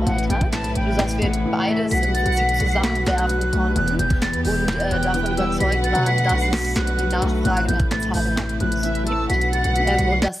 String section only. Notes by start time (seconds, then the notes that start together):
0.07 C3 A3 E4 B4
1.91 D3 A3 F#4 B4
3.76 E3 B3 G4
5.60 D3 A3 F#4
7.45 C3 E4
9.30 D3 F#4